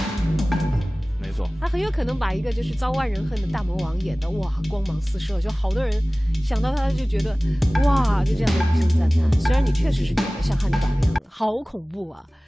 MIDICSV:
0, 0, Header, 1, 3, 480
1, 0, Start_track
1, 0, Tempo, 425532
1, 917, Time_signature, 4, 2, 24, 8
1, 12614, End_track
2, 0, Start_track
2, 0, Title_t, "Wobble bass"
2, 0, Program_c, 0, 39
2, 197, Note_on_c, 0, 32, 100
2, 902, Note_off_c, 0, 32, 0
2, 917, Note_on_c, 0, 32, 82
2, 8578, Note_off_c, 0, 32, 0
2, 8597, Note_on_c, 0, 32, 94
2, 9262, Note_off_c, 0, 32, 0
2, 9262, Note_on_c, 0, 31, 94
2, 9542, Note_off_c, 0, 31, 0
2, 9558, Note_on_c, 0, 39, 94
2, 10502, Note_off_c, 0, 39, 0
2, 10517, Note_on_c, 0, 32, 98
2, 11462, Note_off_c, 0, 32, 0
2, 11719, Note_on_c, 0, 30, 102
2, 12423, Note_off_c, 0, 30, 0
2, 12438, Note_on_c, 0, 32, 98
2, 12614, Note_off_c, 0, 32, 0
2, 12614, End_track
3, 0, Start_track
3, 0, Title_t, "Drums"
3, 104, Note_on_c, 9, 42, 35
3, 198, Note_off_c, 9, 42, 0
3, 198, Note_on_c, 9, 42, 53
3, 311, Note_off_c, 9, 42, 0
3, 438, Note_on_c, 9, 42, 80
3, 438, Note_on_c, 9, 48, 60
3, 551, Note_off_c, 9, 42, 0
3, 551, Note_off_c, 9, 48, 0
3, 584, Note_on_c, 9, 38, 34
3, 584, Note_on_c, 9, 48, 60
3, 584, Note_on_c, 9, 77, 55
3, 677, Note_on_c, 9, 42, 53
3, 697, Note_off_c, 9, 38, 0
3, 697, Note_off_c, 9, 48, 0
3, 697, Note_off_c, 9, 77, 0
3, 790, Note_off_c, 9, 42, 0
3, 824, Note_on_c, 9, 45, 84
3, 917, Note_on_c, 9, 42, 73
3, 937, Note_off_c, 9, 45, 0
3, 1030, Note_off_c, 9, 42, 0
3, 1157, Note_on_c, 9, 42, 50
3, 1270, Note_off_c, 9, 42, 0
3, 1397, Note_on_c, 9, 42, 74
3, 1510, Note_off_c, 9, 42, 0
3, 1637, Note_on_c, 9, 42, 58
3, 1750, Note_off_c, 9, 42, 0
3, 1876, Note_on_c, 9, 42, 76
3, 1989, Note_off_c, 9, 42, 0
3, 2023, Note_on_c, 9, 42, 31
3, 2116, Note_off_c, 9, 42, 0
3, 2116, Note_on_c, 9, 42, 50
3, 2229, Note_off_c, 9, 42, 0
3, 2357, Note_on_c, 9, 42, 73
3, 2469, Note_off_c, 9, 42, 0
3, 2596, Note_on_c, 9, 42, 49
3, 2709, Note_off_c, 9, 42, 0
3, 2837, Note_on_c, 9, 42, 76
3, 2950, Note_off_c, 9, 42, 0
3, 3077, Note_on_c, 9, 42, 50
3, 3190, Note_off_c, 9, 42, 0
3, 3317, Note_on_c, 9, 42, 76
3, 3430, Note_off_c, 9, 42, 0
3, 3558, Note_on_c, 9, 42, 57
3, 3670, Note_off_c, 9, 42, 0
3, 3796, Note_on_c, 9, 42, 75
3, 3909, Note_off_c, 9, 42, 0
3, 3942, Note_on_c, 9, 42, 32
3, 4036, Note_off_c, 9, 42, 0
3, 4036, Note_on_c, 9, 42, 52
3, 4149, Note_off_c, 9, 42, 0
3, 4276, Note_on_c, 9, 42, 72
3, 4389, Note_off_c, 9, 42, 0
3, 4517, Note_on_c, 9, 42, 52
3, 4629, Note_off_c, 9, 42, 0
3, 4757, Note_on_c, 9, 42, 71
3, 4870, Note_off_c, 9, 42, 0
3, 4997, Note_on_c, 9, 42, 50
3, 5110, Note_off_c, 9, 42, 0
3, 5237, Note_on_c, 9, 42, 75
3, 5350, Note_off_c, 9, 42, 0
3, 5477, Note_on_c, 9, 42, 55
3, 5590, Note_off_c, 9, 42, 0
3, 5718, Note_on_c, 9, 42, 75
3, 5831, Note_off_c, 9, 42, 0
3, 5863, Note_on_c, 9, 42, 32
3, 5957, Note_off_c, 9, 42, 0
3, 5957, Note_on_c, 9, 42, 50
3, 6070, Note_off_c, 9, 42, 0
3, 6198, Note_on_c, 9, 42, 75
3, 6310, Note_off_c, 9, 42, 0
3, 6437, Note_on_c, 9, 42, 49
3, 6550, Note_off_c, 9, 42, 0
3, 6677, Note_on_c, 9, 42, 69
3, 6790, Note_off_c, 9, 42, 0
3, 6917, Note_on_c, 9, 42, 49
3, 7030, Note_off_c, 9, 42, 0
3, 7157, Note_on_c, 9, 42, 70
3, 7270, Note_off_c, 9, 42, 0
3, 7396, Note_on_c, 9, 42, 56
3, 7509, Note_off_c, 9, 42, 0
3, 7637, Note_on_c, 9, 42, 75
3, 7749, Note_off_c, 9, 42, 0
3, 7782, Note_on_c, 9, 42, 33
3, 7876, Note_off_c, 9, 42, 0
3, 7876, Note_on_c, 9, 42, 47
3, 7989, Note_off_c, 9, 42, 0
3, 8117, Note_on_c, 9, 42, 71
3, 8229, Note_off_c, 9, 42, 0
3, 8356, Note_on_c, 9, 42, 49
3, 8469, Note_off_c, 9, 42, 0
3, 8596, Note_on_c, 9, 42, 81
3, 8597, Note_on_c, 9, 36, 115
3, 8709, Note_off_c, 9, 42, 0
3, 8710, Note_off_c, 9, 36, 0
3, 8744, Note_on_c, 9, 77, 78
3, 8839, Note_on_c, 9, 42, 55
3, 8856, Note_off_c, 9, 77, 0
3, 8951, Note_off_c, 9, 42, 0
3, 8984, Note_on_c, 9, 42, 54
3, 9077, Note_off_c, 9, 42, 0
3, 9077, Note_on_c, 9, 42, 84
3, 9190, Note_off_c, 9, 42, 0
3, 9316, Note_on_c, 9, 46, 63
3, 9429, Note_off_c, 9, 46, 0
3, 9557, Note_on_c, 9, 38, 117
3, 9557, Note_on_c, 9, 42, 85
3, 9670, Note_off_c, 9, 38, 0
3, 9670, Note_off_c, 9, 42, 0
3, 9704, Note_on_c, 9, 77, 59
3, 9816, Note_off_c, 9, 77, 0
3, 9944, Note_on_c, 9, 42, 58
3, 10037, Note_off_c, 9, 42, 0
3, 10037, Note_on_c, 9, 42, 83
3, 10150, Note_off_c, 9, 42, 0
3, 10276, Note_on_c, 9, 46, 99
3, 10389, Note_off_c, 9, 46, 0
3, 10517, Note_on_c, 9, 36, 123
3, 10518, Note_on_c, 9, 42, 82
3, 10630, Note_off_c, 9, 36, 0
3, 10631, Note_off_c, 9, 42, 0
3, 10663, Note_on_c, 9, 77, 75
3, 10757, Note_on_c, 9, 42, 55
3, 10776, Note_off_c, 9, 77, 0
3, 10870, Note_off_c, 9, 42, 0
3, 10903, Note_on_c, 9, 42, 55
3, 10998, Note_off_c, 9, 42, 0
3, 10998, Note_on_c, 9, 42, 83
3, 11110, Note_off_c, 9, 42, 0
3, 11237, Note_on_c, 9, 46, 60
3, 11350, Note_off_c, 9, 46, 0
3, 11478, Note_on_c, 9, 38, 127
3, 11478, Note_on_c, 9, 42, 85
3, 11478, Note_on_c, 9, 77, 61
3, 11591, Note_off_c, 9, 38, 0
3, 11591, Note_off_c, 9, 42, 0
3, 11591, Note_off_c, 9, 77, 0
3, 11864, Note_on_c, 9, 42, 59
3, 11958, Note_off_c, 9, 42, 0
3, 11958, Note_on_c, 9, 42, 82
3, 12071, Note_off_c, 9, 42, 0
3, 12105, Note_on_c, 9, 38, 38
3, 12105, Note_on_c, 9, 77, 49
3, 12198, Note_on_c, 9, 46, 95
3, 12217, Note_off_c, 9, 38, 0
3, 12217, Note_off_c, 9, 77, 0
3, 12311, Note_off_c, 9, 46, 0
3, 12438, Note_on_c, 9, 36, 123
3, 12438, Note_on_c, 9, 42, 80
3, 12550, Note_off_c, 9, 36, 0
3, 12551, Note_off_c, 9, 42, 0
3, 12614, End_track
0, 0, End_of_file